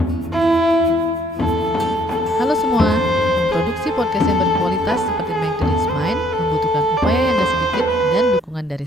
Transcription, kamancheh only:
0, 0, Header, 1, 2, 480
1, 0, Start_track
1, 0, Tempo, 704225
1, 1912, Time_signature, 4, 2, 24, 8
1, 5724, End_track
2, 0, Start_track
2, 0, Title_t, "Kamancheh"
2, 0, Program_c, 0, 110
2, 217, Note_on_c, 0, 64, 109
2, 677, Note_off_c, 0, 64, 0
2, 955, Note_on_c, 0, 69, 93
2, 1406, Note_off_c, 0, 69, 0
2, 1429, Note_on_c, 0, 69, 86
2, 1900, Note_on_c, 0, 72, 106
2, 1910, Note_off_c, 0, 69, 0
2, 2395, Note_on_c, 0, 68, 86
2, 2406, Note_off_c, 0, 72, 0
2, 2636, Note_on_c, 0, 69, 104
2, 2646, Note_off_c, 0, 68, 0
2, 3327, Note_on_c, 0, 71, 75
2, 3338, Note_off_c, 0, 69, 0
2, 3384, Note_on_c, 0, 69, 78
2, 3394, Note_off_c, 0, 71, 0
2, 3460, Note_on_c, 0, 68, 72
2, 3470, Note_off_c, 0, 69, 0
2, 3526, Note_on_c, 0, 69, 72
2, 3536, Note_off_c, 0, 68, 0
2, 3598, Note_on_c, 0, 68, 83
2, 3608, Note_off_c, 0, 69, 0
2, 3829, Note_off_c, 0, 68, 0
2, 3833, Note_on_c, 0, 69, 93
2, 4019, Note_on_c, 0, 72, 64
2, 4029, Note_off_c, 0, 69, 0
2, 4083, Note_on_c, 0, 71, 89
2, 4093, Note_off_c, 0, 72, 0
2, 4307, Note_on_c, 0, 69, 88
2, 4318, Note_off_c, 0, 71, 0
2, 4749, Note_on_c, 0, 74, 65
2, 4759, Note_off_c, 0, 69, 0
2, 4799, Note_on_c, 0, 72, 100
2, 4809, Note_off_c, 0, 74, 0
2, 5268, Note_on_c, 0, 71, 87
2, 5278, Note_off_c, 0, 72, 0
2, 5314, Note_on_c, 0, 69, 69
2, 5324, Note_off_c, 0, 71, 0
2, 5369, Note_on_c, 0, 71, 86
2, 5379, Note_off_c, 0, 69, 0
2, 5715, Note_off_c, 0, 71, 0
2, 5724, End_track
0, 0, End_of_file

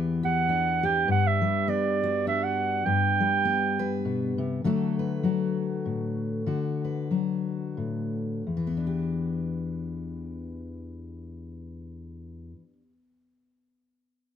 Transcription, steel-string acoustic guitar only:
0, 0, Header, 1, 2, 480
1, 0, Start_track
1, 0, Key_signature, 1, "minor"
1, 0, Tempo, 594648
1, 869, Time_signature, 3, 2, 24, 8
1, 4230, Tempo, 623053
1, 5670, Tempo, 681044
1, 6630, Tempo, 713436
1, 10586, End_track
2, 0, Start_track
2, 0, Title_t, "Steel-string acoustic guitar"
2, 0, Program_c, 0, 25
2, 0, Note_on_c, 0, 40, 65
2, 0, Note_on_c, 0, 52, 51
2, 0, Note_on_c, 0, 59, 52
2, 0, Note_on_c, 0, 67, 61
2, 184, Note_off_c, 0, 67, 0
2, 188, Note_on_c, 0, 67, 61
2, 395, Note_on_c, 0, 62, 53
2, 668, Note_off_c, 0, 67, 0
2, 671, Note_on_c, 0, 67, 64
2, 868, Note_off_c, 0, 40, 0
2, 871, Note_on_c, 0, 43, 73
2, 872, Note_off_c, 0, 52, 0
2, 1142, Note_on_c, 0, 55, 55
2, 1352, Note_off_c, 0, 59, 0
2, 1355, Note_on_c, 0, 59, 59
2, 1640, Note_off_c, 0, 67, 0
2, 1643, Note_on_c, 0, 66, 59
2, 1829, Note_off_c, 0, 62, 0
2, 1832, Note_on_c, 0, 62, 55
2, 2282, Note_off_c, 0, 55, 0
2, 2285, Note_off_c, 0, 43, 0
2, 2288, Note_off_c, 0, 59, 0
2, 2308, Note_on_c, 0, 43, 68
2, 2332, Note_off_c, 0, 66, 0
2, 2585, Note_on_c, 0, 55, 52
2, 2787, Note_on_c, 0, 59, 59
2, 3062, Note_on_c, 0, 71, 64
2, 3270, Note_on_c, 0, 47, 51
2, 3533, Note_off_c, 0, 47, 0
2, 3537, Note_on_c, 0, 48, 61
2, 3561, Note_off_c, 0, 62, 0
2, 3722, Note_off_c, 0, 71, 0
2, 3724, Note_off_c, 0, 43, 0
2, 3724, Note_off_c, 0, 55, 0
2, 3724, Note_off_c, 0, 59, 0
2, 3744, Note_off_c, 0, 48, 0
2, 3748, Note_on_c, 0, 50, 58
2, 3754, Note_on_c, 0, 54, 52
2, 3755, Note_on_c, 0, 57, 51
2, 3765, Note_on_c, 0, 66, 50
2, 3770, Note_on_c, 0, 69, 62
2, 4025, Note_off_c, 0, 69, 0
2, 4029, Note_on_c, 0, 71, 46
2, 4220, Note_off_c, 0, 54, 0
2, 4224, Note_on_c, 0, 54, 52
2, 4230, Note_off_c, 0, 66, 0
2, 4233, Note_on_c, 0, 66, 47
2, 4703, Note_on_c, 0, 45, 51
2, 5149, Note_off_c, 0, 54, 0
2, 5153, Note_off_c, 0, 50, 0
2, 5154, Note_off_c, 0, 66, 0
2, 5154, Note_off_c, 0, 71, 0
2, 5155, Note_off_c, 0, 45, 0
2, 5173, Note_on_c, 0, 50, 56
2, 5180, Note_on_c, 0, 66, 45
2, 5466, Note_on_c, 0, 71, 40
2, 5664, Note_off_c, 0, 66, 0
2, 5668, Note_on_c, 0, 54, 46
2, 5673, Note_on_c, 0, 66, 45
2, 6136, Note_on_c, 0, 45, 41
2, 6603, Note_off_c, 0, 45, 0
2, 6603, Note_off_c, 0, 50, 0
2, 6604, Note_off_c, 0, 54, 0
2, 6606, Note_off_c, 0, 66, 0
2, 6608, Note_off_c, 0, 71, 0
2, 6626, Note_on_c, 0, 40, 45
2, 6633, Note_off_c, 0, 57, 0
2, 6695, Note_on_c, 0, 52, 42
2, 6764, Note_on_c, 0, 59, 42
2, 6831, Note_on_c, 0, 62, 40
2, 6897, Note_on_c, 0, 67, 39
2, 9355, Note_off_c, 0, 40, 0
2, 9423, Note_off_c, 0, 52, 0
2, 9492, Note_off_c, 0, 59, 0
2, 9559, Note_off_c, 0, 62, 0
2, 9625, Note_off_c, 0, 67, 0
2, 10586, End_track
0, 0, End_of_file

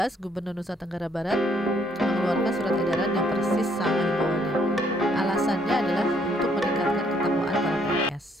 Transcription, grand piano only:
0, 0, Header, 1, 2, 480
1, 0, Start_track
1, 0, Tempo, 461538
1, 1369, Time_signature, 4, 2, 24, 8
1, 8414, End_track
2, 0, Start_track
2, 0, Title_t, "Grand piano"
2, 0, Program_c, 0, 0
2, 1357, Note_on_c, 0, 56, 82
2, 1365, Note_on_c, 0, 60, 75
2, 1373, Note_on_c, 0, 65, 76
2, 1381, Note_on_c, 0, 67, 90
2, 1556, Control_c, 0, 64, 127
2, 2054, Note_off_c, 0, 56, 0
2, 2058, Note_off_c, 0, 60, 0
2, 2062, Note_off_c, 0, 65, 0
2, 2066, Note_off_c, 0, 67, 0
2, 2076, Note_on_c, 0, 56, 90
2, 2085, Note_on_c, 0, 60, 82
2, 2094, Note_on_c, 0, 65, 77
2, 2101, Note_on_c, 0, 67, 94
2, 3014, Note_off_c, 0, 56, 0
2, 3018, Note_off_c, 0, 60, 0
2, 3022, Note_off_c, 0, 65, 0
2, 3026, Note_off_c, 0, 67, 0
2, 3044, Note_on_c, 0, 56, 72
2, 3048, Note_on_c, 0, 60, 69
2, 3052, Note_on_c, 0, 65, 67
2, 3056, Note_on_c, 0, 67, 81
2, 3258, Note_off_c, 0, 56, 0
2, 3259, Note_off_c, 0, 60, 0
2, 3261, Note_off_c, 0, 65, 0
2, 3264, Note_off_c, 0, 67, 0
2, 3276, Note_on_c, 0, 56, 74
2, 3284, Note_on_c, 0, 60, 65
2, 3293, Note_on_c, 0, 65, 67
2, 3301, Note_on_c, 0, 67, 79
2, 3973, Note_off_c, 0, 56, 0
2, 3977, Note_off_c, 0, 60, 0
2, 3982, Note_off_c, 0, 65, 0
2, 3986, Note_off_c, 0, 67, 0
2, 3996, Note_on_c, 0, 56, 90
2, 4004, Note_on_c, 0, 60, 82
2, 4012, Note_on_c, 0, 65, 84
2, 4020, Note_on_c, 0, 67, 97
2, 5173, Note_off_c, 0, 56, 0
2, 5177, Note_off_c, 0, 60, 0
2, 5182, Note_off_c, 0, 65, 0
2, 5186, Note_off_c, 0, 67, 0
2, 5197, Note_on_c, 0, 56, 82
2, 5205, Note_on_c, 0, 61, 77
2, 5213, Note_on_c, 0, 65, 74
2, 5222, Note_on_c, 0, 68, 90
2, 5224, Control_c, 0, 64, 0
2, 5417, Control_c, 0, 64, 127
2, 5894, Note_off_c, 0, 56, 0
2, 5898, Note_off_c, 0, 61, 0
2, 5902, Note_off_c, 0, 65, 0
2, 5907, Note_off_c, 0, 68, 0
2, 5916, Note_on_c, 0, 56, 91
2, 5925, Note_on_c, 0, 61, 85
2, 5932, Note_on_c, 0, 65, 82
2, 5942, Note_on_c, 0, 68, 95
2, 6854, Note_off_c, 0, 56, 0
2, 6858, Note_off_c, 0, 61, 0
2, 6862, Note_off_c, 0, 65, 0
2, 6867, Note_off_c, 0, 68, 0
2, 6882, Note_on_c, 0, 56, 74
2, 6887, Note_on_c, 0, 61, 70
2, 6890, Note_on_c, 0, 65, 72
2, 6896, Note_on_c, 0, 68, 83
2, 7097, Note_off_c, 0, 56, 0
2, 7099, Note_off_c, 0, 61, 0
2, 7101, Note_off_c, 0, 65, 0
2, 7103, Note_off_c, 0, 68, 0
2, 7115, Note_on_c, 0, 56, 76
2, 7123, Note_on_c, 0, 61, 68
2, 7131, Note_on_c, 0, 65, 66
2, 7140, Note_on_c, 0, 68, 77
2, 7813, Note_off_c, 0, 56, 0
2, 7817, Note_off_c, 0, 61, 0
2, 7821, Note_off_c, 0, 65, 0
2, 7826, Note_off_c, 0, 68, 0
2, 7834, Note_on_c, 0, 56, 92
2, 7842, Note_on_c, 0, 61, 85
2, 7851, Note_on_c, 0, 65, 80
2, 7859, Note_on_c, 0, 68, 100
2, 8414, Note_off_c, 0, 56, 0
2, 8414, Note_off_c, 0, 61, 0
2, 8414, Note_off_c, 0, 65, 0
2, 8414, Note_off_c, 0, 68, 0
2, 8414, End_track
0, 0, End_of_file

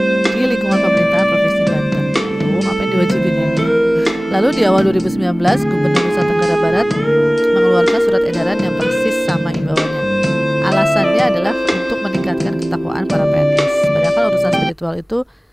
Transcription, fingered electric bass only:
0, 0, Header, 1, 3, 480
1, 0, Start_track
1, 0, Key_signature, -1, "minor"
1, 0, Tempo, 952381
1, 1561, Time_signature, 4, 2, 24, 8
1, 7409, End_track
2, 0, Start_track
2, 0, Title_t, "Fingered electric bass"
2, 0, Program_c, 0, 33
2, 490, Note_on_c, 0, 36, 96
2, 684, Note_off_c, 0, 36, 0
2, 841, Note_on_c, 0, 38, 90
2, 946, Note_off_c, 0, 38, 0
2, 969, Note_on_c, 0, 50, 102
2, 1059, Note_off_c, 0, 50, 0
2, 1212, Note_on_c, 0, 43, 92
2, 1301, Note_off_c, 0, 43, 0
2, 1451, Note_on_c, 0, 36, 92
2, 1540, Note_off_c, 0, 36, 0
2, 1561, Note_on_c, 0, 38, 101
2, 1755, Note_off_c, 0, 38, 0
2, 2411, Note_on_c, 0, 36, 83
2, 2605, Note_off_c, 0, 36, 0
2, 2760, Note_on_c, 0, 38, 91
2, 2865, Note_off_c, 0, 38, 0
2, 2892, Note_on_c, 0, 50, 104
2, 2981, Note_off_c, 0, 50, 0
2, 3132, Note_on_c, 0, 39, 90
2, 3221, Note_off_c, 0, 39, 0
2, 3371, Note_on_c, 0, 35, 88
2, 3460, Note_off_c, 0, 35, 0
2, 3481, Note_on_c, 0, 38, 117
2, 3675, Note_off_c, 0, 38, 0
2, 4331, Note_on_c, 0, 36, 96
2, 4525, Note_off_c, 0, 36, 0
2, 4680, Note_on_c, 0, 38, 96
2, 4786, Note_off_c, 0, 38, 0
2, 4810, Note_on_c, 0, 50, 105
2, 4900, Note_off_c, 0, 50, 0
2, 5050, Note_on_c, 0, 43, 90
2, 5140, Note_off_c, 0, 43, 0
2, 5161, Note_on_c, 0, 38, 102
2, 5549, Note_off_c, 0, 38, 0
2, 6252, Note_on_c, 0, 40, 85
2, 6446, Note_off_c, 0, 40, 0
2, 6602, Note_on_c, 0, 38, 93
2, 6706, Note_off_c, 0, 38, 0
2, 6731, Note_on_c, 0, 50, 93
2, 6820, Note_off_c, 0, 50, 0
2, 6972, Note_on_c, 0, 38, 88
2, 7061, Note_off_c, 0, 38, 0
2, 7211, Note_on_c, 0, 36, 91
2, 7300, Note_off_c, 0, 36, 0
2, 7322, Note_on_c, 0, 38, 107
2, 7409, Note_off_c, 0, 38, 0
2, 7409, End_track
3, 0, Start_track
3, 0, Title_t, "Muted fingered electric bass strokes"
3, 361, Note_on_c, 9, 29, 49
3, 412, Note_off_c, 9, 29, 0
3, 1080, Note_on_c, 9, 29, 49
3, 1131, Note_off_c, 9, 29, 0
3, 2281, Note_on_c, 9, 29, 50
3, 2332, Note_off_c, 9, 29, 0
3, 4201, Note_on_c, 9, 29, 50
3, 4252, Note_off_c, 9, 29, 0
3, 6122, Note_on_c, 9, 29, 45
3, 6172, Note_off_c, 9, 29, 0
3, 7409, End_track
0, 0, End_of_file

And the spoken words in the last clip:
di lingkungan pemerintahan Provinsi Banten. Aduh, ngapain diwajibin ya ini ya? Lalu di awal 2019, Gubernur Nusa Tenggara Barat mengeluarkan surat edaran yang persis sama imbauannya. Alasannya adalah untuk meningkatkan ketakwaan para PNS. Padahal kan urusan spiritual itu